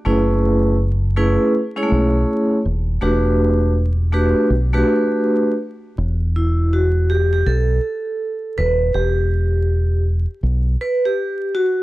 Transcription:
0, 0, Header, 1, 3, 480
1, 0, Start_track
1, 0, Tempo, 740741
1, 35, Time_signature, 4, 2, 24, 8
1, 7659, End_track
2, 0, Start_track
2, 0, Title_t, "Vibraphone"
2, 0, Program_c, 0, 11
2, 33, Note_on_c, 0, 57, 80
2, 35, Note_on_c, 0, 61, 74
2, 37, Note_on_c, 0, 64, 75
2, 39, Note_on_c, 0, 68, 69
2, 41, Note_on_c, 0, 71, 81
2, 489, Note_off_c, 0, 57, 0
2, 491, Note_off_c, 0, 61, 0
2, 492, Note_off_c, 0, 64, 0
2, 493, Note_off_c, 0, 68, 0
2, 493, Note_off_c, 0, 71, 0
2, 754, Note_on_c, 0, 57, 82
2, 755, Note_on_c, 0, 61, 80
2, 757, Note_on_c, 0, 64, 77
2, 758, Note_on_c, 0, 68, 78
2, 761, Note_on_c, 0, 71, 93
2, 982, Note_off_c, 0, 57, 0
2, 983, Note_off_c, 0, 61, 0
2, 984, Note_off_c, 0, 64, 0
2, 984, Note_off_c, 0, 68, 0
2, 986, Note_off_c, 0, 71, 0
2, 1141, Note_on_c, 0, 56, 63
2, 1143, Note_on_c, 0, 61, 73
2, 1146, Note_on_c, 0, 64, 74
2, 1148, Note_on_c, 0, 68, 76
2, 1151, Note_on_c, 0, 73, 89
2, 1175, Note_off_c, 0, 56, 0
2, 1184, Note_on_c, 0, 57, 85
2, 1655, Note_off_c, 0, 61, 0
2, 1656, Note_off_c, 0, 64, 0
2, 1657, Note_off_c, 0, 68, 0
2, 1659, Note_off_c, 0, 73, 0
2, 1676, Note_off_c, 0, 57, 0
2, 1952, Note_on_c, 0, 57, 82
2, 1954, Note_on_c, 0, 62, 73
2, 1956, Note_on_c, 0, 66, 69
2, 1957, Note_on_c, 0, 67, 74
2, 1959, Note_on_c, 0, 71, 90
2, 2409, Note_off_c, 0, 57, 0
2, 2410, Note_off_c, 0, 62, 0
2, 2411, Note_off_c, 0, 66, 0
2, 2412, Note_off_c, 0, 67, 0
2, 2413, Note_off_c, 0, 71, 0
2, 2674, Note_on_c, 0, 57, 76
2, 2674, Note_on_c, 0, 62, 71
2, 2676, Note_on_c, 0, 66, 75
2, 2680, Note_on_c, 0, 67, 72
2, 2682, Note_on_c, 0, 71, 93
2, 2902, Note_off_c, 0, 57, 0
2, 2902, Note_off_c, 0, 62, 0
2, 2904, Note_off_c, 0, 66, 0
2, 2905, Note_off_c, 0, 67, 0
2, 2907, Note_off_c, 0, 71, 0
2, 3065, Note_on_c, 0, 57, 79
2, 3067, Note_on_c, 0, 62, 71
2, 3069, Note_on_c, 0, 66, 78
2, 3072, Note_on_c, 0, 67, 74
2, 3073, Note_on_c, 0, 71, 90
2, 3576, Note_off_c, 0, 57, 0
2, 3577, Note_off_c, 0, 62, 0
2, 3578, Note_off_c, 0, 66, 0
2, 3579, Note_off_c, 0, 67, 0
2, 3580, Note_off_c, 0, 71, 0
2, 4122, Note_on_c, 0, 64, 73
2, 4362, Note_on_c, 0, 66, 76
2, 4366, Note_off_c, 0, 64, 0
2, 4599, Note_on_c, 0, 67, 83
2, 4606, Note_off_c, 0, 66, 0
2, 4739, Note_off_c, 0, 67, 0
2, 4749, Note_on_c, 0, 67, 82
2, 4838, Note_off_c, 0, 67, 0
2, 4838, Note_on_c, 0, 69, 84
2, 5557, Note_on_c, 0, 71, 97
2, 5578, Note_off_c, 0, 69, 0
2, 5795, Note_on_c, 0, 67, 79
2, 5803, Note_off_c, 0, 71, 0
2, 6489, Note_off_c, 0, 67, 0
2, 7005, Note_on_c, 0, 71, 92
2, 7157, Note_off_c, 0, 71, 0
2, 7164, Note_on_c, 0, 67, 79
2, 7461, Note_off_c, 0, 67, 0
2, 7483, Note_on_c, 0, 66, 83
2, 7659, Note_off_c, 0, 66, 0
2, 7659, End_track
3, 0, Start_track
3, 0, Title_t, "Fingered electric bass"
3, 0, Program_c, 1, 33
3, 40, Note_on_c, 1, 30, 103
3, 884, Note_off_c, 1, 30, 0
3, 1242, Note_on_c, 1, 35, 88
3, 1447, Note_off_c, 1, 35, 0
3, 1720, Note_on_c, 1, 27, 91
3, 1926, Note_off_c, 1, 27, 0
3, 1957, Note_on_c, 1, 28, 104
3, 2803, Note_off_c, 1, 28, 0
3, 2917, Note_on_c, 1, 35, 88
3, 3125, Note_off_c, 1, 35, 0
3, 3876, Note_on_c, 1, 28, 92
3, 4810, Note_off_c, 1, 28, 0
3, 4836, Note_on_c, 1, 35, 82
3, 5044, Note_off_c, 1, 35, 0
3, 5560, Note_on_c, 1, 27, 81
3, 5766, Note_off_c, 1, 27, 0
3, 5796, Note_on_c, 1, 28, 97
3, 6642, Note_off_c, 1, 28, 0
3, 6758, Note_on_c, 1, 35, 92
3, 6965, Note_off_c, 1, 35, 0
3, 7659, End_track
0, 0, End_of_file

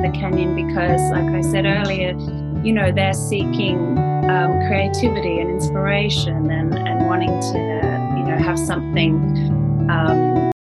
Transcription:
0, 0, Header, 1, 2, 480
1, 0, Start_track
1, 0, Key_signature, 2, "major"
1, 0, Tempo, 556586
1, 42, Time_signature, 3, 2, 24, 8
1, 9071, End_track
2, 0, Start_track
2, 0, Title_t, "Steel-string acoustic guitar"
2, 0, Program_c, 0, 25
2, 39, Note_on_c, 0, 38, 65
2, 47, Note_on_c, 0, 62, 93
2, 281, Note_on_c, 0, 64, 85
2, 756, Note_off_c, 0, 64, 0
2, 756, Note_on_c, 0, 50, 55
2, 758, Note_off_c, 0, 62, 0
2, 766, Note_on_c, 0, 66, 86
2, 993, Note_off_c, 0, 66, 0
2, 996, Note_on_c, 0, 64, 83
2, 1241, Note_on_c, 0, 62, 62
2, 1457, Note_off_c, 0, 38, 0
2, 1468, Note_on_c, 0, 38, 60
2, 1472, Note_off_c, 0, 64, 0
2, 1472, Note_on_c, 0, 55, 44
2, 1595, Note_off_c, 0, 55, 0
2, 1595, Note_on_c, 0, 57, 43
2, 1708, Note_off_c, 0, 57, 0
2, 1718, Note_on_c, 0, 57, 43
2, 1951, Note_off_c, 0, 57, 0
2, 1961, Note_on_c, 0, 57, 45
2, 2188, Note_off_c, 0, 50, 0
2, 2197, Note_off_c, 0, 57, 0
2, 2198, Note_on_c, 0, 50, 55
2, 2207, Note_on_c, 0, 57, 40
2, 2434, Note_off_c, 0, 38, 0
2, 2443, Note_on_c, 0, 43, 59
2, 2684, Note_off_c, 0, 43, 0
2, 2687, Note_on_c, 0, 45, 60
2, 2904, Note_off_c, 0, 57, 0
2, 2925, Note_off_c, 0, 45, 0
2, 2929, Note_on_c, 0, 47, 59
2, 2930, Note_off_c, 0, 62, 0
2, 2930, Note_on_c, 0, 64, 83
2, 3174, Note_on_c, 0, 62, 70
2, 3407, Note_off_c, 0, 50, 0
2, 3413, Note_off_c, 0, 47, 0
2, 3413, Note_off_c, 0, 64, 0
2, 3416, Note_on_c, 0, 50, 59
2, 3419, Note_on_c, 0, 66, 83
2, 3635, Note_off_c, 0, 66, 0
2, 3645, Note_on_c, 0, 66, 93
2, 3896, Note_off_c, 0, 62, 0
2, 3896, Note_on_c, 0, 42, 64
2, 4117, Note_off_c, 0, 66, 0
2, 4121, Note_on_c, 0, 67, 86
2, 4345, Note_off_c, 0, 42, 0
2, 4353, Note_off_c, 0, 67, 0
2, 4356, Note_on_c, 0, 69, 95
2, 4377, Note_on_c, 0, 38, 74
2, 4624, Note_on_c, 0, 62, 45
2, 4834, Note_off_c, 0, 50, 0
2, 4843, Note_off_c, 0, 62, 0
2, 4844, Note_on_c, 0, 50, 60
2, 4854, Note_on_c, 0, 62, 46
2, 5078, Note_off_c, 0, 62, 0
2, 5089, Note_on_c, 0, 62, 46
2, 5319, Note_on_c, 0, 45, 70
2, 5551, Note_off_c, 0, 62, 0
2, 5561, Note_on_c, 0, 62, 52
2, 5767, Note_off_c, 0, 62, 0
2, 5782, Note_off_c, 0, 45, 0
2, 5784, Note_off_c, 0, 69, 0
2, 5791, Note_off_c, 0, 50, 0
2, 5791, Note_on_c, 0, 45, 75
2, 5795, Note_off_c, 0, 38, 0
2, 5796, Note_on_c, 0, 66, 106
2, 6038, Note_on_c, 0, 64, 89
2, 6270, Note_off_c, 0, 64, 0
2, 6272, Note_on_c, 0, 61, 61
2, 6273, Note_on_c, 0, 71, 106
2, 6505, Note_off_c, 0, 71, 0
2, 6506, Note_off_c, 0, 66, 0
2, 6509, Note_on_c, 0, 69, 92
2, 6745, Note_off_c, 0, 45, 0
2, 6746, Note_off_c, 0, 69, 0
2, 6749, Note_on_c, 0, 47, 68
2, 6751, Note_on_c, 0, 67, 90
2, 6983, Note_off_c, 0, 47, 0
2, 6986, Note_on_c, 0, 49, 66
2, 7118, Note_on_c, 0, 66, 75
2, 7196, Note_off_c, 0, 61, 0
2, 7223, Note_on_c, 0, 38, 69
2, 7224, Note_off_c, 0, 49, 0
2, 7225, Note_off_c, 0, 67, 0
2, 7230, Note_off_c, 0, 66, 0
2, 7237, Note_on_c, 0, 64, 94
2, 7470, Note_off_c, 0, 64, 0
2, 7479, Note_on_c, 0, 64, 80
2, 7702, Note_on_c, 0, 50, 62
2, 7708, Note_on_c, 0, 55, 45
2, 7945, Note_off_c, 0, 55, 0
2, 7956, Note_on_c, 0, 55, 43
2, 8194, Note_on_c, 0, 45, 63
2, 8437, Note_off_c, 0, 64, 0
2, 8447, Note_on_c, 0, 64, 49
2, 8655, Note_off_c, 0, 64, 0
2, 8678, Note_off_c, 0, 38, 0
2, 8680, Note_off_c, 0, 45, 0
2, 8682, Note_off_c, 0, 55, 0
2, 8688, Note_on_c, 0, 47, 66
2, 8694, Note_on_c, 0, 66, 102
2, 8933, Note_on_c, 0, 64, 87
2, 9071, Note_off_c, 0, 47, 0
2, 9071, Note_off_c, 0, 50, 0
2, 9071, Note_off_c, 0, 64, 0
2, 9071, Note_off_c, 0, 66, 0
2, 9071, End_track
0, 0, End_of_file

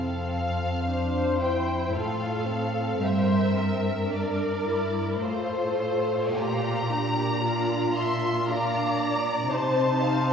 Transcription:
0, 0, Header, 1, 5, 480
1, 0, Start_track
1, 0, Key_signature, -1, "major"
1, 0, Tempo, 1088929
1, 1334, Time_signature, 3, 2, 24, 8
1, 2296, Tempo, 1167315
1, 2776, Tempo, 1043478
1, 4593, End_track
2, 0, Start_track
2, 0, Title_t, "Violin section"
2, 0, Program_c, 0, 48
2, 0, Note_on_c, 0, 77, 53
2, 602, Note_off_c, 0, 77, 0
2, 624, Note_on_c, 0, 79, 42
2, 858, Note_off_c, 0, 79, 0
2, 859, Note_on_c, 0, 77, 50
2, 1327, Note_off_c, 0, 77, 0
2, 1333, Note_on_c, 0, 76, 54
2, 1813, Note_off_c, 0, 76, 0
2, 1816, Note_on_c, 0, 74, 44
2, 2294, Note_on_c, 0, 72, 51
2, 2297, Note_off_c, 0, 74, 0
2, 2766, Note_off_c, 0, 72, 0
2, 2775, Note_on_c, 0, 82, 65
2, 3507, Note_off_c, 0, 82, 0
2, 3507, Note_on_c, 0, 84, 56
2, 3741, Note_on_c, 0, 82, 65
2, 3746, Note_off_c, 0, 84, 0
2, 4210, Note_on_c, 0, 81, 67
2, 4211, Note_off_c, 0, 82, 0
2, 4593, Note_off_c, 0, 81, 0
2, 4593, End_track
3, 0, Start_track
3, 0, Title_t, "Viola section"
3, 0, Program_c, 1, 48
3, 390, Note_on_c, 1, 72, 41
3, 842, Note_off_c, 1, 72, 0
3, 862, Note_on_c, 1, 69, 36
3, 1338, Note_off_c, 1, 69, 0
3, 1338, Note_on_c, 1, 72, 41
3, 1570, Note_off_c, 1, 72, 0
3, 1575, Note_on_c, 1, 70, 37
3, 2296, Note_on_c, 1, 69, 41
3, 2297, Note_off_c, 1, 70, 0
3, 2773, Note_on_c, 1, 67, 40
3, 2776, Note_off_c, 1, 69, 0
3, 3255, Note_off_c, 1, 67, 0
3, 3263, Note_on_c, 1, 65, 45
3, 3734, Note_off_c, 1, 65, 0
3, 3745, Note_on_c, 1, 74, 49
3, 4213, Note_off_c, 1, 74, 0
3, 4215, Note_on_c, 1, 72, 46
3, 4451, Note_off_c, 1, 72, 0
3, 4457, Note_on_c, 1, 72, 45
3, 4593, Note_off_c, 1, 72, 0
3, 4593, End_track
4, 0, Start_track
4, 0, Title_t, "Violin section"
4, 0, Program_c, 2, 48
4, 0, Note_on_c, 2, 60, 31
4, 0, Note_on_c, 2, 69, 33
4, 368, Note_off_c, 2, 60, 0
4, 368, Note_off_c, 2, 69, 0
4, 390, Note_on_c, 2, 72, 35
4, 391, Note_on_c, 2, 62, 34
4, 618, Note_off_c, 2, 62, 0
4, 622, Note_on_c, 2, 64, 37
4, 857, Note_off_c, 2, 64, 0
4, 859, Note_off_c, 2, 72, 0
4, 859, Note_on_c, 2, 65, 35
4, 861, Note_on_c, 2, 69, 34
4, 1092, Note_on_c, 2, 60, 32
4, 1097, Note_off_c, 2, 65, 0
4, 1337, Note_off_c, 2, 69, 0
4, 1337, Note_on_c, 2, 70, 37
4, 1813, Note_off_c, 2, 60, 0
4, 1814, Note_on_c, 2, 62, 37
4, 2055, Note_off_c, 2, 62, 0
4, 2058, Note_on_c, 2, 64, 38
4, 2280, Note_off_c, 2, 70, 0
4, 2293, Note_off_c, 2, 64, 0
4, 2293, Note_on_c, 2, 72, 37
4, 2294, Note_on_c, 2, 65, 37
4, 2765, Note_off_c, 2, 72, 0
4, 2775, Note_off_c, 2, 65, 0
4, 2781, Note_on_c, 2, 65, 39
4, 2781, Note_on_c, 2, 74, 35
4, 3023, Note_off_c, 2, 65, 0
4, 3027, Note_on_c, 2, 62, 39
4, 3257, Note_off_c, 2, 74, 0
4, 3262, Note_on_c, 2, 74, 39
4, 3500, Note_off_c, 2, 74, 0
4, 3506, Note_on_c, 2, 76, 43
4, 3736, Note_off_c, 2, 62, 0
4, 3740, Note_off_c, 2, 76, 0
4, 3741, Note_on_c, 2, 62, 40
4, 3742, Note_on_c, 2, 77, 41
4, 3974, Note_off_c, 2, 77, 0
4, 3982, Note_on_c, 2, 74, 41
4, 4202, Note_off_c, 2, 62, 0
4, 4215, Note_off_c, 2, 74, 0
4, 4215, Note_on_c, 2, 63, 45
4, 4215, Note_on_c, 2, 72, 46
4, 4454, Note_off_c, 2, 72, 0
4, 4460, Note_on_c, 2, 77, 45
4, 4593, Note_off_c, 2, 63, 0
4, 4593, Note_off_c, 2, 77, 0
4, 4593, End_track
5, 0, Start_track
5, 0, Title_t, "Cello section"
5, 0, Program_c, 3, 48
5, 0, Note_on_c, 3, 41, 39
5, 838, Note_off_c, 3, 41, 0
5, 858, Note_on_c, 3, 45, 34
5, 1326, Note_off_c, 3, 45, 0
5, 1339, Note_on_c, 3, 43, 41
5, 2281, Note_off_c, 3, 43, 0
5, 2299, Note_on_c, 3, 45, 38
5, 2775, Note_on_c, 3, 46, 46
5, 2777, Note_off_c, 3, 45, 0
5, 4195, Note_off_c, 3, 46, 0
5, 4213, Note_on_c, 3, 48, 49
5, 4593, Note_off_c, 3, 48, 0
5, 4593, End_track
0, 0, End_of_file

